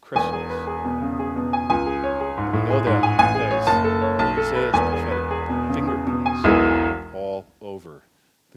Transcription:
grand piano
0.15 E1 E2 G#5
0.33 G#4
0.50 B4
0.67 G#4
0.85 B2
1.02 C#3
1.19 G#4
1.36 B2
1.53 G#5
1.70 C#2 G#5
1.86 G#4
2.04 C#5
2.20 G#4
2.37 G#2
2.53 A2
2.70 G#4
2.87 G#2
3.03 G#5
3.19 A1 G#5
3.35 G#4
3.51 C#5
3.67 F#1 A5
3.84 A4
4.02 C#5
4.19 B1 A5
4.37 A4
4.55 B4
4.73 E1 E2 G#5
4.92 G#4
5.12 B4
5.31 G#4
5.49 B2
5.69 C#3
5.87 G#4
6.07 B2
6.26 G#5
6.44 E1 B1 E3 G#3 B3 E4

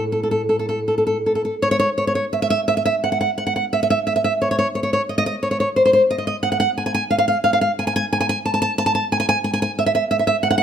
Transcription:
nylon-string guitar
Already playing: A2
0.12 A4
0.23 A4
0.31 A4
0.49 A4
0.59 A4
0.69 A4
0.88 A4
0.98 A4
1.07 A4
1.26 A4
1.35 A4
1.45 A4
1.62 C#5
1.71 C#5
1.79 C#5
1.98 C#5
2.07 C#5
2.15 C#5
2.33 E5
2.42 E5
2.50 E5
2.68 E5
2.77 E5
2.85 E5
3.04 F#5
3.12 F#5
3.21 F#5
3.38 F#5
3.47 F#5
3.56 F#5
3.73 E5
3.83 E5
3.90 E5
4.07 E5
4.16 E5
4.24 E5
4.42 C#5
4.51 C#5
4.59 C#5
4.75 C#5
4.83 C#5
4.93 C#5
5.09 D#5
5.18 D#5
5.26 D#5
5.43 C#5
5.51 C#5
5.60 C#5
5.76 C5
5.86 C5
5.93 C5
6.11 D#5
6.18 D#5
6.27 D#5
6.43 F#5
6.52 F#5
6.60 F#5
6.78 G#5
6.86 G#5
6.94 G#5
7.11 F5
7.18 F5
7.28 F5
7.44 F5
7.53 F5
7.61 F5
7.79 G#5
7.87 G#5
7.96 G#5
8.13 G#5
8.21 G#5
8.29 G#5
8.46 A5
8.54 A5
8.62 A5
8.78 A5
8.86 A5
8.95 A5
9.12 G#5
9.20 G#5
9.29 G#5
9.44 G#5
9.53 G#5
9.62 G#5
9.79 E5
9.86 E5
9.95 E5
10.11 E5
10.19 E5
10.27 E5
10.43 F#5
10.51 F#5
10.58 F#5

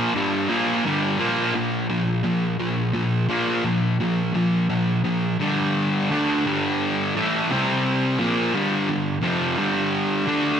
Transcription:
distorted electric guitar
Already playing: A#2 F3 A#3
0.15 G2 D3 G3
0.49 A#2 F3 A#3
0.85 G2 D3 G3
1.19 A#2 F3 A#3
1.54 A#2 F3
1.90 A#2 F3
2.24 A#2 F3
2.60 A#2 F3
2.93 A#2 F3
3.29 A#2 F3 A#3
3.65 A#2 F3
4.00 A#2 F3
4.34 A#2 F3
4.70 A#2 F3
5.04 A#2 F3
5.40 G2 D3 G3
6.10 D3 A3 D4
6.46 G2 D3 G3
7.16 A2 E3 A3
7.51 C3 G3 C4
8.19 A#2 F3 A#3
8.53 G2 D3 G3
8.89 G2 D3
9.22 F2 C3 F3
9.56 G2 D3 G3
10.27 D3 A3 D4

